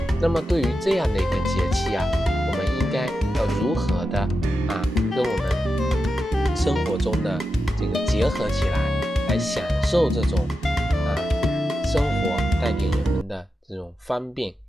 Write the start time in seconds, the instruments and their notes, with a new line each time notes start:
0.09 fretless electric bass F1, tine electric piano F3 A3 C4 E4 G4, kick, cross-stick, ride, muted conga
0.36 cross-stick, ride
0.50 kick, ride
0.63 fretless electric bass D2, trombone A3, soprano saxophone A4, kick, cross-stick, ride, high conga
0.91 muted fretless electric bass stroke, cross-stick, ride, muted conga
1.05 fretless electric bass F1, kick, ride
1.18 trombone C4, soprano saxophone C5, kick, cross-stick, ride, muted conga
1.31 tine electric piano F3 A3 C4 E4 A4, cross-stick
1.45 trombone C4, soprano saxophone C5, ride, muted conga, high conga
1.59 kick, cross-stick, ride
1.71 trombone G4, soprano saxophone G5, kick, ride, high conga
1.86 cross-stick
1.98 fretless electric bass F1, tine electric piano F3 A3 C4 E4 A4, trombone E4, soprano saxophone E5, ride
2.13 fretless electric bass E1, kick, cross-stick, ride
2.26 fretless electric bass D2, tine electric piano F3 G#3 C4 D4 G#4, trombone F4, soprano saxophone F5, kick, cross-stick, ride, muted conga
2.53 tine electric piano F3 G#3 C4 D4 G#4, trombone D4, soprano saxophone D5, cross-stick, ride
2.67 muted fretless electric bass stroke, kick, ride
2.80 fretless electric bass D3, kick, cross-stick, ride, high conga, low conga
3.08 trombone A#3, soprano saxophone A#4, cross-stick, ride, muted conga
3.21 fretless electric bass G#2, trombone B3, soprano saxophone B4, kick, ride
3.35 fretless electric bass G1, kick, snare, muted conga
3.47 tine electric piano F3 G#3 B3 D4 G4, snare
3.62 muted conga, high conga, low conga
3.74 fretless electric bass B1, high tom
3.88 fretless electric bass G1, kick, mid tom, high conga
4.01 tine electric piano F3 G#3 B3 D4 F4
4.14 fretless electric bass F1, floor tom
4.30 floor tom
4.42 fretless electric bass C2, tine electric piano F3 A#3 D4 D#4 G4, kick, crash, muted conga
4.70 cross-stick, ride
4.84 kick, ride
4.96 fretless electric bass A2, kick, cross-stick, ride, high conga
5.12 soprano saxophone G4
5.23 soprano saxophone A#4, muted fretless electric bass stroke, cross-stick, ride, muted conga
5.37 fretless electric bass C2, soprano saxophone D5, kick, ride
5.51 soprano saxophone D#5, kick, cross-stick, ride, muted conga
5.64 tine electric piano F3 A#3 D4 D#4 G4, soprano saxophone D5
5.78 soprano saxophone C5, ride, muted conga, high conga
5.91 soprano saxophone A4, kick, cross-stick, ride
6.04 soprano saxophone A#4, kick, ride, high conga
6.18 soprano saxophone A4, cross-stick
6.31 fretless electric bass C2, tine electric piano F3 A#3 D4 D#4 G4, soprano saxophone G4, ride
6.45 fretless electric bass D2, soprano saxophone F4, kick, cross-stick, ride
6.58 fretless electric bass D#2, tine electric piano F#3 A#3 C#4 D#4 F4, kick, ride, muted conga
6.63 soprano saxophone F#4
6.76 soprano saxophone A#4
6.85 tine electric piano F#3 A#3 C#4 D#4 F4, cross-stick, ride
7.00 muted fretless electric bass stroke, kick, ride
7.13 fretless electric bass D#3, kick, cross-stick, ride, high conga, low conga
7.40 cross-stick, ride, muted conga
7.54 fretless electric bass A#1, kick, ride
7.67 fretless electric bass G#1, kick, cross-stick, ride, muted conga
7.78 tine electric piano F#3 A#3 C4 D#4 G#4
7.94 soprano saxophone D#5, ride, muted conga, high conga
8.08 fretless electric bass C2, kick, cross-stick, ride
8.21 fretless electric bass G#1, soprano saxophone C5, kick, ride, high conga
8.32 tine electric piano F#3 A#3 C4 D#4 F#4, muted fretless electric bass stroke, cross-stick
8.47 fretless electric bass F#1, soprano saxophone C#5, ride
8.62 kick, cross-stick, ride
8.73 fretless electric bass C#2, tine electric piano F3 A#3 C#4 D#4 G#4, kick, ride, muted conga
9.02 cross-stick, ride
9.16 kick, ride
9.29 fretless electric bass A#2, soprano saxophone D#5, kick, cross-stick, ride, high conga
9.55 muted fretless electric bass stroke, cross-stick, ride, muted conga
9.70 fretless electric bass C#2, kick, ride
9.82 kick, cross-stick, ride, muted conga
9.95 tine electric piano F3 A#3 C#4 D#4 F4
10.10 ride, muted conga, high conga
10.23 kick, cross-stick, ride
10.36 kick, ride, high conga
10.50 cross-stick
10.62 fretless electric bass C#2, tine electric piano F3 A#3 C#4 D#4 G#4, soprano saxophone F5, ride
10.77 fretless electric bass A#1, kick, cross-stick, ride
10.89 fretless electric bass D2, tine electric piano F3 C4 D4 E4 A4, kick, ride, muted conga
10.93 soprano saxophone D5
11.16 tine electric piano F3 C4 D4 E4 A4, soprano saxophone E5, cross-stick, ride
11.30 muted fretless electric bass stroke, kick, ride
11.43 fretless electric bass D3, kick, cross-stick, ride, high conga, low conga
11.70 cross-stick, ride, muted conga
11.84 fretless electric bass A1, kick, ride
11.97 fretless electric bass G1, soprano saxophone F5, kick, cross-stick, ride, muted conga
12.10 tine electric piano G3 B3 D#4 F4 A#4
12.25 ride, muted conga, high conga
12.38 fretless electric bass C#2, kick, cross-stick, ride
12.52 fretless electric bass D#2, kick, ride, high conga
12.64 tine electric piano G3 B3 D#4 F4 B4, cross-stick
12.78 fretless electric bass C#2, ride
12.92 kick, cross-stick, ride
13.04 fretless electric bass C2, tine electric piano G3 C4 D4 D#4 A#4, kick, ride, muted conga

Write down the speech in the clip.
那么对于这样的一个节气啊，我们应该要如何的啊，跟我们生活中的这个结合起来，来享受这种啊生活带给人们的这种方便